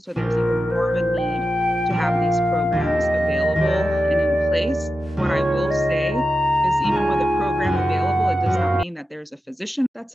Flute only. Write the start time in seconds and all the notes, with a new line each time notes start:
0.25 A#4
0.71 C5
1.18 G5
2.03 F5
2.84 D#5
3.67 D5
5.28 C#5
5.71 D#5
6.14 A#5
6.96 G#5
7.76 F#5
8.57 F5